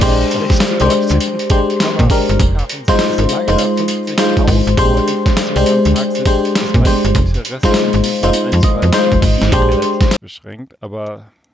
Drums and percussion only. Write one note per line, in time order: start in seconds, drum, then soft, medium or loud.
0.01 kick loud
0.01 closed hi-hat medium
0.01 crash loud
0.01 tambourine medium
0.21 closed hi-hat soft
0.31 closed hi-hat medium
0.50 kick loud
0.50 snare medium
0.50 closed hi-hat soft
0.60 snare loud
0.60 closed hi-hat medium
0.60 tambourine loud
0.80 closed hi-hat medium
0.90 closed hi-hat medium
0.90 tambourine medium
1.10 closed hi-hat medium
1.20 closed hi-hat medium
1.20 tambourine medium
1.39 closed hi-hat medium
1.50 kick loud
1.50 closed hi-hat medium
1.50 tambourine medium
1.70 closed hi-hat soft
1.80 snare loud
1.80 closed hi-hat medium
1.80 tambourine medium
1.99 kick medium
1.99 closed hi-hat soft
2.10 kick medium
2.10 open hi-hat medium
2.10 tambourine medium
2.29 closed hi-hat medium
2.40 kick loud
2.40 closed hi-hat medium
2.40 tambourine medium
2.59 closed hi-hat soft
2.69 closed hi-hat medium
2.88 kick medium
2.88 snare medium
2.88 closed hi-hat soft
2.99 snare loud
2.99 closed hi-hat medium
2.99 tambourine loud
3.18 closed hi-hat medium
3.29 closed hi-hat medium
3.29 tambourine medium
3.48 closed hi-hat medium
3.58 closed hi-hat medium
3.58 tambourine medium
3.77 closed hi-hat soft
3.88 closed hi-hat medium
3.88 tambourine medium
4.07 closed hi-hat soft
4.18 snare loud
4.18 closed hi-hat medium
4.18 tambourine medium
4.37 kick medium
4.37 closed hi-hat soft
4.48 kick medium
4.48 open hi-hat medium
4.48 tambourine medium
4.67 closed hi-hat medium
4.77 kick loud
4.77 closed hi-hat medium
4.77 tambourine medium
4.97 closed hi-hat soft
5.08 closed hi-hat medium
5.26 kick medium
5.26 snare medium
5.26 closed hi-hat medium
5.37 snare loud
5.37 closed hi-hat medium
5.37 tambourine loud
5.56 closed hi-hat medium
5.66 closed hi-hat medium
5.66 tambourine medium
5.85 closed hi-hat medium
5.96 closed hi-hat medium
5.96 tambourine medium
6.15 closed hi-hat soft
6.25 kick medium
6.25 closed hi-hat medium
6.25 tambourine medium
6.45 closed hi-hat soft
6.55 snare loud
6.55 closed hi-hat medium
6.55 tambourine medium
6.74 kick loud
6.74 closed hi-hat soft
6.85 kick medium
6.85 open hi-hat medium
6.85 tambourine medium
7.05 closed hi-hat medium
7.15 kick loud
7.15 closed hi-hat medium
7.15 tambourine medium
7.34 closed hi-hat soft
7.45 closed hi-hat medium
7.63 kick medium
7.63 snare medium
7.63 closed hi-hat medium
7.74 snare loud
7.74 closed hi-hat medium
7.74 tambourine loud
7.93 closed hi-hat medium
8.04 open hi-hat medium
8.04 tambourine medium
8.23 closed hi-hat medium
8.33 closed hi-hat medium
8.33 tambourine medium
8.52 closed hi-hat soft
8.63 kick loud
8.63 closed hi-hat medium
8.63 tambourine medium
8.82 closed hi-hat soft
8.93 snare loud
8.93 closed hi-hat medium
8.93 tambourine loud
9.12 kick medium
9.12 closed hi-hat soft
9.22 kick loud
9.22 open hi-hat medium
9.22 tambourine medium
9.42 snare medium
9.42 closed hi-hat medium
9.52 kick loud
9.52 closed hi-hat medium
9.52 tambourine medium
9.72 closed hi-hat soft
9.82 closed hi-hat medium
10.01 kick loud
10.01 snare medium
10.01 closed hi-hat soft
10.11 snare loud
10.11 closed hi-hat medium
10.11 tambourine loud